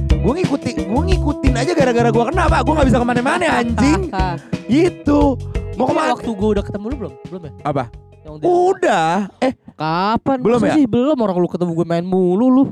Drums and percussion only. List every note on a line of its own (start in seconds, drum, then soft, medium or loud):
0.09 kick loud
0.09 closed hi-hat medium
0.09 muted conga soft
0.09 high conga medium
0.28 closed hi-hat medium
0.28 high conga medium
0.44 snare loud
0.62 closed hi-hat soft
0.78 closed hi-hat medium
0.78 muted conga soft
0.78 high conga medium
0.96 closed hi-hat medium
1.12 kick loud
1.12 closed hi-hat medium
1.30 closed hi-hat soft
1.45 kick loud
1.45 snare soft
1.45 closed hi-hat medium
1.45 muted conga soft
1.64 closed hi-hat medium
1.80 snare loud
1.80 muted conga soft
1.80 high conga medium
1.98 closed hi-hat medium
2.14 closed hi-hat medium
2.14 muted conga soft
2.14 low conga medium
2.32 closed hi-hat medium
2.48 kick loud
2.48 closed hi-hat medium
2.48 low conga medium
2.66 closed hi-hat medium
2.81 kick medium
2.81 closed hi-hat medium
2.81 muted conga soft
2.81 high conga medium
3.01 closed hi-hat medium
3.01 high conga medium
3.16 snare loud
3.16 muted conga soft
3.34 closed hi-hat soft
3.51 closed hi-hat medium
3.51 high conga medium
3.69 closed hi-hat medium
3.85 closed hi-hat medium
3.85 muted conga soft
4.03 closed hi-hat soft
4.19 kick loud
4.19 snare soft
4.19 closed hi-hat medium
4.19 muted conga soft
4.38 closed hi-hat medium
4.53 snare loud
4.53 muted conga soft
4.53 high conga medium
4.71 closed hi-hat medium
4.87 closed hi-hat medium
4.87 muted conga soft
4.87 low conga medium
5.06 closed hi-hat medium
5.21 kick loud
5.21 closed hi-hat medium
5.21 low conga medium
5.40 closed hi-hat medium
5.55 kick medium
5.55 closed hi-hat medium
5.55 muted conga soft
5.55 high conga medium
5.73 closed hi-hat medium
5.73 high conga medium
5.88 snare loud
5.88 muted conga soft
6.07 closed hi-hat soft
6.22 closed hi-hat medium
6.22 muted conga soft
6.22 high conga medium
6.42 closed hi-hat medium
6.57 kick medium
6.57 closed hi-hat medium
6.57 muted conga soft
6.75 closed hi-hat soft
6.90 kick loud
6.90 snare soft
6.90 closed hi-hat medium
7.09 closed hi-hat medium
7.25 snare loud
7.25 muted conga soft
7.25 high conga medium
7.43 closed hi-hat medium
7.59 closed hi-hat medium
7.59 muted conga soft
7.59 low conga medium
7.78 closed hi-hat medium
7.93 kick loud
7.93 closed hi-hat medium
7.93 low conga medium
8.12 closed hi-hat medium
8.28 kick loud
8.28 closed hi-hat medium
8.28 muted conga soft
8.28 high conga medium
8.45 closed hi-hat soft
8.45 high conga medium
8.62 snare loud
8.62 muted conga soft
8.80 closed hi-hat soft
8.96 open hi-hat medium
8.96 high conga medium
8.96 low conga medium
9.15 closed hi-hat soft
9.30 muted conga soft
9.63 muted conga soft
9.98 muted conga soft
9.98 high conga medium
10.31 snare loud
10.31 muted conga soft
10.31 low conga medium
10.50 snare medium